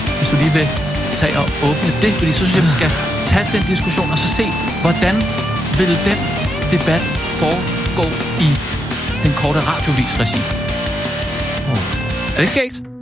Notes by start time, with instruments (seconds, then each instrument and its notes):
0.06 picked electric bass G1, distorted electric guitar G2 D3 G3, overdriven electric guitar A#3 D4 G4, lead electric guitar D5, kick, crash
0.25 picked electric bass G1, distorted electric guitar G2 D3, open hi-hat
0.36 distorted electric guitar G2 D3
0.41 picked electric bass G1, distorted electric guitar G2 D3, lead electric guitar F5, snare, open hi-hat
0.59 picked electric bass D1, distorted electric guitar G2 D3, lead electric guitar D#5, open hi-hat
0.69 distorted electric guitar G2 D3
0.76 picked electric bass G1, distorted electric guitar G2 D3, lead electric guitar D5, kick, open hi-hat
0.87 snare
0.94 picked electric bass G1, distorted electric guitar G2 D3, kick, open hi-hat
1.04 distorted electric guitar G2 D3, snare
1.12 picked electric bass G1, distorted electric guitar G2 D3, snare, open hi-hat
1.29 picked electric bass D1, distorted electric guitar G2 D3, lead electric guitar A#4, open hi-hat
1.39 distorted electric guitar G2 D3
1.47 picked electric bass D#1, distorted electric guitar D#2 A#2 D#3, overdriven electric guitar G3 G4, kick, open hi-hat
1.65 picked electric bass D#1, distorted electric guitar D#2 A#2, lead electric guitar C5, open hi-hat
1.76 distorted electric guitar D#2 A#2
1.82 picked electric bass D#1, distorted electric guitar D#2 A#2, snare, open hi-hat
2.02 picked electric bass A#1, distorted electric guitar D#2 A#2, open hi-hat
2.11 distorted electric guitar D#2 A#2
2.19 picked electric bass D#1, distorted electric guitar D#2 A#2, kick, open hi-hat
2.28 snare
2.36 picked electric bass D#1, distorted electric guitar D#2 A#2, kick, open hi-hat
2.48 distorted electric guitar D#2 A#2
2.53 picked electric bass D#1, distorted electric guitar D#2 A#2, snare, open hi-hat
2.71 picked electric bass D#1, distorted electric guitar D#2 A#2, open hi-hat
2.83 distorted electric guitar D#2 A#2
2.89 picked electric bass D1, distorted electric guitar D2 A2 D3, overdriven electric guitar A3 F4, lead electric guitar D5, kick, crash
3.08 picked electric bass D1, distorted electric guitar D2 A2, open hi-hat
3.18 distorted electric guitar D2 A2
3.26 picked electric bass D1, distorted electric guitar D2 A2, lead electric guitar F5, snare, open hi-hat
3.44 picked electric bass A1, distorted electric guitar D2 A2, open hi-hat
3.49 lead electric guitar G5
3.54 distorted electric guitar D2 A2
3.61 picked electric bass D1, distorted electric guitar D2 A2, kick, open hi-hat
3.79 picked electric bass D1, distorted electric guitar D2 A2, lead electric guitar A5, kick, open hi-hat
3.89 distorted electric guitar D2 A2, snare
3.97 picked electric bass D1, distorted electric guitar D2 A2, snare, open hi-hat
4.14 picked electric bass D1, distorted electric guitar D2 A2, open hi-hat
4.25 distorted electric guitar D2 A2
4.32 picked electric bass D1, distorted electric guitar D2 A2, overdriven electric guitar D3 A3 F4, lead electric guitar A5, kick, open hi-hat
4.50 picked electric bass D1, distorted electric guitar D2 A2, open hi-hat
4.60 distorted electric guitar D2 A2
4.67 picked electric bass D1, distorted electric guitar D2 A2, lead electric guitar G5, snare, open hi-hat
4.85 picked electric bass A1, distorted electric guitar D2 A2, lead electric guitar F5, open hi-hat
4.95 distorted electric guitar D2 A2
5.03 picked electric bass D1, distorted electric guitar D2 A2, lead electric guitar D5, kick, open hi-hat
5.20 picked electric bass D1, distorted electric guitar D2 A2, kick, open hi-hat
5.29 distorted electric guitar D2 A2, snare
5.37 picked electric bass D1, distorted electric guitar D2 A2, snare, open hi-hat
5.55 picked electric bass D1, distorted electric guitar D2 A2, open hi-hat
5.65 distorted electric guitar D2 A2
5.73 picked electric bass G1, distorted electric guitar G2 D3 G3, overdriven electric guitar A#3 D4 G4, kick, crash
5.77 lead electric guitar D5
5.91 picked electric bass G1, distorted electric guitar G2 D3, open hi-hat
6.01 distorted electric guitar G2 D3
6.09 picked electric bass G1, distorted electric guitar G2 D3, lead electric guitar F5, snare, open hi-hat
6.26 picked electric bass D1, distorted electric guitar G2 D3, open hi-hat
6.36 distorted electric guitar G2 D3, lead electric guitar D#5
6.44 picked electric bass G1, distorted electric guitar G2 D3, lead electric guitar D5, kick, open hi-hat
6.55 snare
6.62 picked electric bass G1, distorted electric guitar G2 D3, kick, open hi-hat
6.70 distorted electric guitar G2 D3
6.79 picked electric bass G1, distorted electric guitar G2 D3, snare, open hi-hat
6.95 picked electric bass D1, distorted electric guitar G2 D3, lead electric guitar C5, open hi-hat
7.06 distorted electric guitar G2 D3
7.15 picked electric bass D#1, distorted electric guitar D#2 A#2 D#3, overdriven electric guitar G3 G4, lead electric guitar A#4, kick, open hi-hat
7.31 picked electric bass D#1, distorted electric guitar D#2 A#2, open hi-hat
7.42 distorted electric guitar D#2 A#2
7.49 picked electric bass D#1, distorted electric guitar D#2 A#2, snare, open hi-hat
7.67 picked electric bass A#1, distorted electric guitar D#2 A#2, open hi-hat
7.78 distorted electric guitar D#2 A#2
7.86 picked electric bass D#1, distorted electric guitar D#2 A#2, kick, open hi-hat
7.95 snare
8.02 picked electric bass D#1, distorted electric guitar D#2 A#2, kick, open hi-hat
8.12 distorted electric guitar D#2 A#2, snare
8.19 picked electric bass D#1, distorted electric guitar D#2 A#2, snare, open hi-hat
8.37 picked electric bass D#1, distorted electric guitar D#2 A#2, snare
8.48 distorted electric guitar D#2 A#2
8.55 picked electric bass D1, distorted electric guitar D2 A2 D3, kick, crash
8.65 snare
8.73 picked electric bass D1, distorted electric guitar D2 A2, kick, ride
8.90 picked electric bass D#1, distorted electric guitar D#2 A#2 D#3, snare, ride
9.08 picked electric bass D1, distorted electric guitar D2 A2, lead electric guitar C5, kick, ride
9.25 picked electric bass A#1, distorted electric guitar A#2 F3 A#3, kick, ride
9.44 picked electric bass G#1, distorted electric guitar G#2 D#3 G#3, kick, ride
9.60 picked electric bass D1, distorted electric guitar D2 A2 D3, lead electric guitar D5, snare, ride
9.78 picked electric bass D#1, distorted electric guitar D#2 A#2 D#3, lead electric guitar G5, kick, ride
9.89 snare
9.97 picked electric bass D1, distorted electric guitar D2 A2 D3, kick, ride
10.14 picked electric bass D1, distorted electric guitar D2 A2, lead electric guitar F5, kick, ride
10.33 picked electric bass D#1, distorted electric guitar D#2 A#2 D#3, lead electric guitar D5, snare, ride
10.50 picked electric bass D1, distorted electric guitar D2 A2, lead electric guitar D5, kick, ride
10.68 picked electric bass A#1, distorted electric guitar A#2 F3 A#3, lead electric guitar D5, kick, ride
10.85 picked electric bass G#1, distorted electric guitar G#2 D#3 G#3, kick, ride
11.03 picked electric bass D1, distorted electric guitar D2 A2 D3, snare, ride
11.21 picked electric bass D#1, distorted electric guitar D#2 A#2 D#3, kick, ride
11.32 snare
11.39 picked electric bass D1, distorted electric guitar D2 A2 D3, kick, crash
11.57 picked electric bass D1, distorted electric guitar D2 A2, kick, ride
11.75 picked electric bass D#1, distorted electric guitar D#2 A#2 D#3, snare, ride
11.92 picked electric bass D1, distorted electric guitar D2 A2, lead electric guitar C5, kick, ride
12.10 picked electric bass A#1, distorted electric guitar A#2 F3 A#3, kick, ride
12.28 picked electric bass G#1, distorted electric guitar G#2 D#3 G#3, kick, ride
12.46 picked electric bass D1, distorted electric guitar D2 A2 D3, lead electric guitar D5, snare, ride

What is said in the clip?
hvis du lige vil tage og åbne det, fordi så synes jeg, vi skal tage den diskussion og så se, hvordan vil den debat foregå i den korte radiovis regi. Mm. Er det ikke skægt?